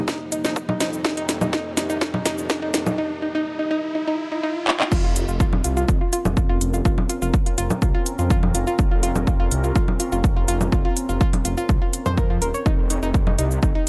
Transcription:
Already playing: F2 C3 A#3 D#4 G4, riser
0.08 C2 D#4, kick, snare, shaker
0.32 D#4, closed hi-hat, shaker
0.45 F2 D#4, snare, shaker
0.56 kick, shaker
0.69 D#4, low conga
0.80 F2 D#4, snare, closed hi-hat, shaker
0.93 shaker
1.05 F1 D#4, kick, snare, shaker
1.17 D#4, closed hi-hat
1.29 snare, closed hi-hat, shaker
1.41 F1 D#4, low conga, shaker
1.53 D#4, kick, snare, shaker
1.77 C2 D#4, snare, closed hi-hat, shaker
1.90 D#4, shaker
2.01 F1, kick, snare, shaker
2.14 D#4, low conga
2.26 D#4, snare, closed hi-hat, shaker
2.38 F1, shaker
2.50 D#4, kick, snare, shaker
2.62 D#4
2.74 F1, snare, closed hi-hat, shaker
2.86 D#4, low conga, shaker
2.98 D#4
3.22 D#4
3.35 D#4
3.59 D#4
3.71 D#4
3.95 D#4
4.07 D#4
4.32 D#4
4.43 D#4
4.68 D#4, clap
4.80 D#4, clap
4.92 F1 C4 C#4 F4 A#4, kick, crash, shaker
5.04 F4
5.16 closed hi-hat, shaker
5.28 F1 F4, shaker
5.40 F4, kick, shaker
5.53 low conga
5.64 C2 F4, closed hi-hat, shaker
5.77 F4, shaker
5.88 F1, kick, shaker
6.01 F4
6.13 F4, closed hi-hat, shaker
6.25 F1, low conga, shaker
6.37 F4, kick, shaker
6.49 F4
6.61 F1, closed hi-hat, shaker
6.74 F4, shaker
6.85 F1 F4, kick, shaker
6.98 low conga
7.09 F4, closed hi-hat, shaker
7.22 F1 F4, shaker
7.34 kick, shaker
7.46 F4, closed hi-hat
7.58 F1 F4, closed hi-hat, shaker
7.70 low conga, shaker
7.82 C2 F4, kick, shaker
7.95 F4
8.06 closed hi-hat, shaker
8.19 F2 F4, shaker
8.30 F4, kick, shaker
8.43 low conga
8.55 F1 F4, closed hi-hat, shaker
8.67 F4, shaker
8.79 F1, kick, shaker
8.91 F4
9.03 F4, closed hi-hat, shaker
9.16 F1, low conga, shaker
9.27 F4, kick, shaker
9.40 F4
9.51 C2, closed hi-hat, shaker
9.64 F4, shaker
9.76 F1 F4, kick, shaker
9.88 low conga
10.00 F4, closed hi-hat, shaker
10.12 F1 F4, shaker
10.24 kick, shaker
10.36 F4
10.48 F1 F4, closed hi-hat, shaker
10.61 low conga, shaker
10.72 F1 F4, kick, shaker
10.85 F4
10.97 closed hi-hat, shaker
11.09 F1 F4, shaker
11.21 F4, kick, shaker
11.33 closed hi-hat, low conga
11.45 F1 F4, closed hi-hat, shaker
11.57 F4, shaker
11.69 C2, kick, shaker
11.82 F4
11.93 closed hi-hat, shaker
12.06 F2 C5, low conga, shaker
12.18 A#4, kick, shaker
12.30 F4
12.42 D#1 A#4, closed hi-hat, shaker
12.54 C#5, shaker
12.66 F1 A#3 D#4 G4, kick, shaker
12.90 D#4, closed hi-hat, shaker
13.03 F1 D#4, shaker
13.14 kick, shaker
13.27 D#4, low conga
13.38 C2 D#4, closed hi-hat, shaker
13.51 shaker
13.63 F1 D#4, kick, shaker
13.75 D#4

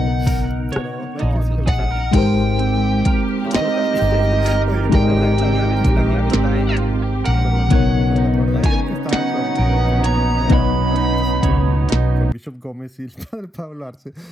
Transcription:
Already playing: B1 C#3 B3 D#4 A#4 C#5 D#5 F#5
0.26 A#4, kick, closed hi-hat
0.72 C#5, closed hi-hat
0.76 muted fretless electric bass stroke, cross-stick
1.19 A#1 D#4, closed hi-hat
1.66 G#4 F#5, kick, closed hi-hat
1.91 A#4
2.11 G#1 G#3 C4 D#4 G4 A#4 G5, kick, closed hi-hat, crash
2.16 A#4 C5
2.59 C4, closed hi-hat
3.05 A#4, kick, closed hi-hat
3.51 C4 D#4 G4 A#4, snare, closed hi-hat
3.55 D#5, muted fretless electric bass stroke
3.98 G4, closed hi-hat
4.02 G1
4.45 A#4 D#5, closed hi-hat
4.89 G#1 G#3 D#4 G4 A#4, kick, closed hi-hat
4.94 A#4 D5 G5
5.03 D#5
5.38 C4, closed hi-hat
5.84 A#1 A#4, kick, closed hi-hat
6.30 C4, snare, closed hi-hat
6.34 G#1
6.77 F4, closed hi-hat
7.02 G4
7.24 A#1 A#4 F#5, closed hi-hat
7.68 B1 C#3 B3 C#4 D#4 C#5, kick, closed hi-hat
7.74 A#4 C#5
8.16 D#4, closed hi-hat
8.64 C#5 G#5, muted fretless electric bass stroke, kick, closed hi-hat
9.09 F#3 B3 D#4, snare, closed hi-hat
9.13 F#5, muted fretless electric bass stroke
9.55 A#1 A#4, closed hi-hat
10.04 C#5 A#5, closed hi-hat
10.48 B1 B2 B3 D#4 C#5, kick, closed hi-hat
10.53 C#5 D#5 B5
10.96 D#4, closed hi-hat
11.43 C#2 C#5, kick, closed hi-hat
11.89 B1 D#4, snare, closed hi-hat

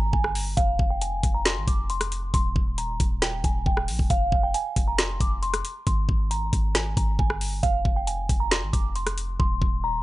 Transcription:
Already playing: G#1
0.13 G1 G#5, kick
0.24 cross-stick
0.35 open hi-hat
0.57 F1 F5, kick, closed hi-hat
0.79 F1, kick
0.90 G5
1.01 G#5, closed hi-hat
1.23 F1, kick, closed hi-hat
1.34 A#5
1.45 C6, snare, closed hi-hat
1.57 G#1
1.68 F1 D6, kick, closed hi-hat
1.90 C6, closed hi-hat
2.01 cross-stick, closed hi-hat
2.12 closed hi-hat
2.34 D#1 C6, kick, closed hi-hat
2.56 D#1, kick
2.78 A#5, closed hi-hat
3.00 D#1, kick, closed hi-hat
3.22 G5, snare, closed hi-hat
3.44 D#1 G#5, kick, closed hi-hat
3.66 D#1 G5, kick
3.77 cross-stick
3.88 A#1, open hi-hat
3.99 D#1, kick
4.10 F1 F5, kick, closed hi-hat
4.32 F1, kick
4.43 G5
4.54 G#5, closed hi-hat
4.76 F1, kick, closed hi-hat
4.88 A#5
4.98 snare, closed hi-hat
5.20 F1 D6, kick, closed hi-hat
5.42 C6, closed hi-hat
5.54 cross-stick, closed hi-hat
5.65 closed hi-hat
5.87 G#1 C6, kick, closed hi-hat
6.09 G#1, kick
6.31 A#5, closed hi-hat
6.53 G#1, kick, closed hi-hat
6.75 G#5, snare, closed hi-hat
6.97 G#1 A#5, kick, closed hi-hat
7.19 G1 G#5, kick
7.30 cross-stick
7.41 open hi-hat
7.63 F1 F5, kick, closed hi-hat
7.85 F1, kick
7.96 G5
8.07 G#5, closed hi-hat
8.29 F1, kick, closed hi-hat
8.40 A#5
8.51 C6, snare, closed hi-hat
8.62 G#1
8.73 F1 D6, kick, closed hi-hat
8.96 C6, closed hi-hat
9.07 cross-stick, closed hi-hat
9.18 closed hi-hat
9.39 D#1 C6, kick
9.62 D#1, kick
9.84 A#5

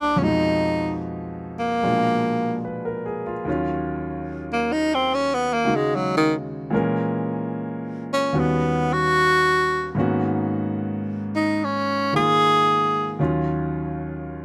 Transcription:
Already playing: C2 C3 A#3 D4 E4
0.16 F2 F3 C#4
0.22 B2 G#3 D#4
0.27 D#4
1.59 A#3
1.83 A#2 B2 F3 G#3 D4
2.65 B4
2.85 A#4
3.06 G#4
3.26 F4
3.45 D#2 D#3 F#3 C#4
3.50 F4
4.53 A#3
4.72 D#4
4.94 C4
5.14 C#4
5.34 B3
5.53 A#3
5.64 C#3 G#3 D#4 F#4
5.75 G#3
5.95 F#3
6.17 D#3
6.70 A#2 E3 G#3 C#4
6.74 A#4
8.13 C#4
8.33 D#2 D#3 G3 B3 C#4 F#4
8.39 B3
8.93 F#4
9.95 G#2 D#3 A#3 B3 C#4
10.00 F#4
11.35 D#4
11.64 C#4
12.13 D#3 G#3 A#3 F4 G#4
13.19 D#2 D#3 F#3 C#4 F4

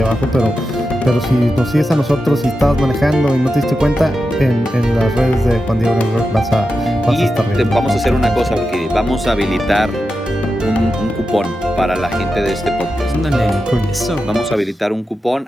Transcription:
Already playing: C3 F3 A3 C4 F4 A4
0.05 C5
0.11 C2, high bongo
0.23 low bongo
0.30 F2
0.35 low bongo
0.39 F3 A3 C4 F4 F5
0.46 low bongo
0.56 C5, muted nylon-string guitar stroke, low bongo
0.69 F1, low bongo
0.73 F3 A3 C4 F4 F5
0.79 low bongo
0.90 G1 F3 A3 C4 F4 F5, low bongo
1.02 low bongo
1.07 A1 A#4 D5
1.12 low bongo
1.24 A#1 D3 A#3 D4 F4, high bongo
1.42 D5, high bongo
1.50 F2
1.58 F4, high bongo
1.66 A#2
1.76 A#3 D4 F4 C5
1.92 D4 A#4, muted nylon-string guitar stroke, high bongo
2.09 A#1 A#3 D4 F4 D5, high bongo
2.27 D3 A#3 D4 F4 A#4, high bongo, low bongo
2.43 G1 A4 F5, high bongo
2.60 F1 C3 F3 A3 C4 F4, high bongo
2.78 G4 C5, high bongo
2.86 C2
2.94 high bongo
3.02 F2
3.12 F3 A3 C4 F4 A4 F5
3.28 C5, muted nylon-string guitar stroke, high bongo
3.45 F1 F3 A3 C4 F4 F5, high bongo
3.62 F3 A3 C4 F4 C5, high bongo, low bongo
3.79 F1 A#4, high bongo
3.95 G1 D3 G3 A#3 D4 G4, high bongo
4.14 A#4, high bongo
4.22 D2
4.31 G4 A#4, high bongo
4.39 G2
4.48 G3 A#3 D4 G4 A4
4.65 D4 G4, muted nylon-string guitar stroke, high bongo
4.82 G1 G3 A#3 D4 G4 A#4, high bongo
4.98 G3 A#3 D4 G4 A4, high bongo, low bongo
5.17 G1 G4 F5, high bongo
5.33 F1 F3 G3 C4 F4, high bongo
5.50 F4 C5, high bongo
5.59 C2
5.67 high bongo
5.77 F2
5.84 G3 C4 F4 G4 F5, high bongo
6.01 C5, muted nylon-string guitar stroke, high bongo
6.18 D#2 G3 C4 F4 F5, low bongo
6.35 D2 F3 G3 C4 F4 G5
6.52 C2 A#4 F5, low bongo
6.68 A#1 D3 A#3 D4 F4, high bongo
6.86 F5, high bongo
6.96 F2
7.03 F4, high bongo
7.12 A#2
7.20 A#3 D4 F4 D#5
7.36 D4 D5, muted nylon-string guitar stroke, high bongo
7.54 A#1 A#3 D4 F4, high bongo
7.71 D3 A#3 D4 F4 G5, high bongo, low bongo
7.87 C2 F5, high bongo
8.04 F1 C3 F3 A3 C4 F4, high bongo
8.22 C5 F5, high bongo
8.30 C2
8.39 high bongo
8.47 F2
8.56 F3 A3 C4 F4 D#5 F5
8.73 C5 D5, muted nylon-string guitar stroke, high bongo
8.90 F1 F3 A3 C4 F4 F5, high bongo
9.07 F3 A3 C4 F4 F5, high bongo, low bongo
9.24 F1 A#4 D5, high bongo
9.41 G1 D3 G3 A#3 D4 G4, high bongo
9.59 D5, high bongo
9.66 D2
9.75 G4, high bongo
9.84 G2
9.93 G3 A#3 D4 G4 C5
10.10 D4 A#4, muted nylon-string guitar stroke, high bongo
10.26 G1 G3 A#3 D4 G4, high bongo
10.43 G3 A#3 D4 G4, high bongo, low bongo
10.60 G1 A4 F5, high bongo
10.76 F1 C3 F3 A3 C4 F4, high bongo
10.94 C5, high bongo
11.02 C2
11.10 high bongo
11.19 F2
11.28 F3 A3 C4 F4 F5
11.44 C5, muted nylon-string guitar stroke, high bongo
11.61 F1 F3 A3 C4 F4 C5 F5, high bongo
11.78 F3 A3 C4 F4, high bongo, low bongo
11.95 F1 C5, high bongo
11.99 D5
12.12 F1 C3 F3 A3 C4 F4 C5, high bongo
12.28 D#5, high bongo
12.38 F1
12.46 A4 F5, high bongo
12.63 F3 A3 C4 F4 F5
12.80 C5, muted nylon-string guitar stroke, high bongo
12.90 C2
12.97 F3 A3 C4 F4 A4 D5, high bongo
13.14 F3 A3 C4 F4, high bongo, low bongo
13.32 F4 C5, high bongo
13.49 G1 G3 B3 F4 D5, high bongo
13.66 B4, high bongo
13.75 G1
13.84 high bongo
14.00 B3 F4 D5
14.17 B4, muted nylon-string guitar stroke, high bongo
14.26 D2
14.34 B3 F4 D5, high bongo

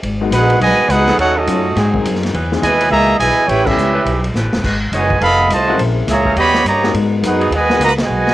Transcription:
0.03 G#1, ride
0.21 G#3 A#3 B3 D#4 F#4
0.31 A#1 B3 D#4 F#4 G#4 B4 F#5, hi-hat pedal, ride
0.50 ride
0.60 B1 B2 D#3 G#3 F#4 B4 D#5 G#5, ride
0.78 muted upright bass stroke
0.89 C#2 B3 D#4 F#4 G#4 B4 F#5, hi-hat pedal, ride
1.07 F#3 C#4 D#4 A4, snare, ride
1.18 D#2 A3 C#4 D#4 F#4 A4 C#5 F#5, ride
1.37 F#3 A3 C#4 D#4 F#4 A4 D#5
1.46 F#2 F#3 A3 C#4 D#4 F4, hi-hat pedal, ride
1.76 G#2 F#3 C4 D#4 G#4, snare, ride
1.94 F#3 A#3 C4 D#4 G#4, kick
2.04 F#2, hi-hat pedal, ride
2.15 snare
2.23 snare, ride
2.33 E2 E3 C#4 D#4 B4, ride
2.52 E3 B3 C#4 D#4 G#4, snare
2.62 D#2 B2 E3 G#3 E4 B4 D#5 G#5, hi-hat pedal, ride
2.80 E3 C#4 D#4 B4, ride
2.89 C#2 B2 E3 A#3 G#4 D#5 E5 A#5
3.18 B1 B2 E3 G#3 E4 B4 D#5 G#5, hi-hat pedal, ride
3.47 A1 C#4 E4 G4 B4 C#5 G5, ride
3.64 G3 B3 C#4 E4 G4 A4 B4 E5, kick, crash
3.77 C#2, hi-hat pedal
3.93 A3 C#4 G4 B4
4.05 B1, ride
4.24 ride
4.34 A1 A3 C#4 G4 B4, snare, hi-hat pedal
4.44 G1
4.53 E1, snare
4.64 G#1 G#3 D#4 F#4 B4, kick, crash
4.92 F#1 B2 D#3 G#3 D#4 F#4 B4 C#5 D#5 G#5, hi-hat pedal, ride
5.10 kick
5.20 F1 C3 D#3 B3 A4 D#5 F5 B5, ride
5.49 C2 C3 D#3 A3 F4 D#5, hi-hat pedal, ride
5.53 C5 A5
5.67 G#3 C4 C#4 E4 F#4 A#4
5.78 A#1, ride
6.07 C#2 C#3 E3 A#3 G#4 C#5 E5 A#5, snare, hi-hat pedal, ride
6.25 G3 C#4 D#4 A#4, kick
6.36 D#2 C#3 G3 B3 G4 C#5 D#5 B5, ride
6.54 snare
6.64 G2 C#3 G3 A#3 G4 C#5 D#5 A#5, hi-hat pedal, ride
6.82 F#3 G#3 B3 D#4 F#4 G#4 A#4, snare
6.93 G#2, ride
7.22 F#2 G#3 B3 D#4 F#4 G#4 A#4 B4 F#5, hi-hat pedal, ride
7.40 F#3 B3 D#4 G#4, ride
7.50 D#2 B2 D#3 G#3, ride
7.56 F#4 B4 D#5 G#5
7.70 G#3 B3 D#4 F#4 A#4, snare
7.79 C#2 A#3, hi-hat pedal, ride
7.84 F#4 B4 D#5 A#5
7.98 B2 D#3 G#3, snare, ride
8.03 F#4 B4 D#5 G#5
8.09 B1
8.27 snare

